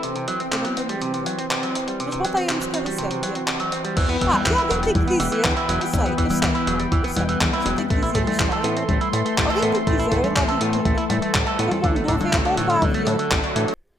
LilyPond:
<<
  \new Staff \with { instrumentName = "Analog synth pad" } { \time 4/4 \key e \minor \tempo 4 = 122 << { <e c' c''>1~ | <e c' c''>1 | <e b b'>1~ | <e b b'>1 |
<e a c'''>1~ | <e a c'''>1 | <d fis a>1 | } \\ { g''1 | fis'1 | g''1~ | g''1 |
a'1~ | a'1 | fis'1 | } >> }
  \new Staff \with { instrumentName = "Clean electric guitar" } { \clef bass \time 4/4 \key e \minor c16 c16 fis16 c'16 c16 fis16 c'16 g16 c16 c16 fis16 c'16 c16 fis16 c'16 g16 | c16 c16 fis16 c'16 c16 fis16 c'16 g16 c16 c16 fis16 c'16 c16 fis16 c'16 g16 | e16 b16 e16 e16 d16 e'16 fis16 g16 e16 b16 e16 e16 d16 e'16 fis16 g16 | e16 b16 e16 e16 d16 e'16 fis16 g16 e16 b16 e16 e16 d16 e'16 fis16 g16 |
a16 e'16 a16 a16 g16 a'16 b16 c'16 a16 e'16 a16 a16 g16 a'16 b16 c'16 | a16 e'16 a16 a16 g16 a'16 b16 c'16 a16 e'16 a16 a16 g16 a'16 b16 c'16 | d16 a16 d16 d16 c16 d'16 e16 fis16 d16 a16 d16 d16 c16 d'16 e16 fis16 | }
  \new Staff \with { instrumentName = "Analog synth bass" } { \clef bass \time 4/4 \key e \minor r1 | r1 | e,8 e,,8 e,8 e,,8 e,8 e,,8 e,8 e,,8 | e,8 e,,8 e,8 e,,8 e,8 e,,8 e,8 e,,8 |
a,,8 a,8 a,,8 a,8 a,,8 a,8 a,,8 a,8 | a,,8 a,8 a,,8 a,8 a,,8 a,8 a,,8 a,8 | a,,8 a,8 a,,8 a,8 a,,8 a,8 a,,8 a,8 | }
  \new DrumStaff \with { instrumentName = "Drums" } \drummode { \time 4/4 hh16 hh16 hh16 hh16 <hc hh>16 hh16 hh16 hh16 hh16 hh16 hh16 hh16 <hc hh>16 hh16 hh16 hh16 | hh16 hh16 hh16 hh16 <hc hh>16 hh16 hh16 hh16 hh16 hh16 hh16 hh16 <hc hh>16 hh16 hh16 hh16 | <cymc hh bd>16 hh16 <hh bd>16 <cgho hh>16 <hc hh bd>16 hh16 hh16 hh16 <cgho hh bd>16 hh16 hh16 hh16 <hc hh bd>16 hh16 hh16 hh16 | <hh bd>16 hh16 <hh bd>16 <cgho hh>16 <hc hh bd>16 hh16 hh16 hh16 <hh bd>16 hh16 <cgho hh>16 hh16 <hc cgho hh bd>16 hh16 hh16 <cgho hh>16 |
<hh bd>16 hh16 <hh bd>16 <cgho hh>16 <hc hh bd>16 hh16 hh16 hh16 <cgho hh bd>16 hh16 hh16 hh16 <hc hh bd>16 hh16 hh16 hh16 | <hh bd>16 hh16 <hh bd>16 <cgho hh>16 <hc hh bd>16 hh16 hh16 hh16 <hh bd>16 hh16 <cgho hh>16 hh16 <hc cgho hh bd>16 hh16 hh16 <cgho hh>16 | <hh bd>16 hh16 <hh bd>16 <cgho hh>16 <hc hh bd>16 hh16 hh16 hh16 <cgho hh bd>16 hh16 hh16 hh16 <hc hh bd>16 hh16 hh16 hh16 | }
>>